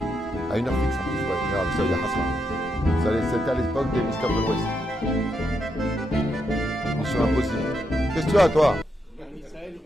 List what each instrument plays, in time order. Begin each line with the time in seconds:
Already playing: upright piano B1 B2 E3 G#3 B3 G#4, upright bass B1, string section G#3 B3 E4, bandoneon E4 G#4
0.31 upright bass E2, upright piano E2 E3 G#3 B3 G#4, string section G#3 B3 E4, bandoneon B3 E4
0.59 bandoneon C4 E4
0.68 upright bass C2, upright piano C2 C3 E3 G3 C4 G4, string section G3 C4 E4, bandoneon G4 C5
1.05 upright bass G1, upright piano G1 G2 E3 G3 C4 G4, string section G3 C4 E4
1.41 upright piano C2 C3 E3 G3 C4 G4, upright bass C2, string section G3 C4 E4
1.64 upright piano D2, upright bass D2
1.69 upright piano D#2, upright bass D#2
1.74 upright piano E2 F2 F3 A3 C4, upright bass E2
1.78 upright bass F2, string section A3 C4 F4, upright piano A4
2.14 upright bass C2, upright piano C2 C3 F3 A3 C4 A4, string section A3 C4 F4
2.49 upright bass F2, upright piano F2 F3 A3 C4 A4, string section A3 C4 F4
2.73 upright piano C#2, upright bass C#2
2.77 upright piano D2, upright bass D2 D#2
2.82 upright piano D#2, upright bass E2, string section G#3, bandoneon E4
2.86 upright piano E2 E3 G#3 B3 G#4, string section B3 E4, bandoneon B3
3.21 upright bass B1, upright piano B1 B2 E3 G#3 B3 G#4, string section G#3 B3 E4
3.56 upright bass E2, upright piano E2 E3 G#3 B3 G#4, string section G#3 B3 E4
3.76 upright bass F#1, upright piano F#1, bandoneon A3 C4
3.84 upright bass G1, upright piano G1
3.89 upright bass G#1, upright piano G#1 E3 G3 A3
3.94 upright bass A1, string section A3 C4 E4
4.12 violin A5
4.20 violin C6
4.29 upright bass A1, upright piano E3 G3 A3, string section A3 C4 E4, violin B5
4.46 upright bass A1, upright piano E3 G3 A3, string section A3 C4 E4, violin A5
4.65 bandoneon A4 C5, violin G5
4.87 bandoneon C5 E5
4.97 bandoneon F5
5.01 upright piano A1 A2 E3 A3 C4 A4, upright bass A1, string section A3 C4 E4
5.06 bandoneon C5 E5
5.32 bandoneon D5 F5
5.38 upright bass E1, upright piano E1 E2 E3 A3 C4 A4, string section A3 C4 E4
5.60 bandoneon C5 E5
5.75 upright bass A1, upright piano A1 A2 E3 A3 C4 A4, string section A3 C4 E4, bandoneon A4 C5
5.97 bandoneon G4 B4
6.11 upright piano D2 D3 F3 A3 D4 A4, upright bass D2, string section A3 D4 F4, bandoneon A4 E5
6.33 bandoneon B4 D5
6.47 upright bass A1, upright piano A1 A2 F3 A3 D4 A4, string section A3 D4 F4, bandoneon D5 F5
6.83 upright bass D2, upright piano D2 D3 F3 A3 D4 A4, string section A3 D4 F4, bandoneon D5 F5
7.04 upright bass A1, upright piano A1, bandoneon C5 E5
7.09 upright bass A#1, upright piano A#1
7.14 upright bass B1, upright piano B1
7.19 upright bass C2, upright piano C2 C3 E3 A3 C4 A4, string section A3 C4 E4, bandoneon C5 E5
7.48 bandoneon B4 D5
7.54 upright bass C2, upright piano C2 C3 E3 A3 C4 A4, string section A3 C4 E4
7.73 bandoneon C5 E5
7.90 upright piano C2 C3 E3 A3 C4 A4, upright bass C2, string section A3 C4 E4, bandoneon E5 G5
8.09 upright bass C#2, upright piano C#2, bandoneon F5 A5
8.18 upright bass D2, upright piano D2
8.22 upright bass D#2, upright piano D#2 E2 E3 G#3 B3, string section G#3
8.26 upright bass E2, string section B3 E4, upright piano G#4, bandoneon B4 E5
8.46 bandoneon D5 F5
8.62 upright bass B1, upright piano B1 B2 E3 G#3 B3 G#4, string section G#3 B3 E4, bandoneon B4 E5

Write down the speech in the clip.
À une heure fixe en plus, ouais. Mais alors, ça, il y a Hasra. hein. C'était à l'époque des Mystères de l'Ouest. Mission impossible. Qu'est-ce que tu as, toi?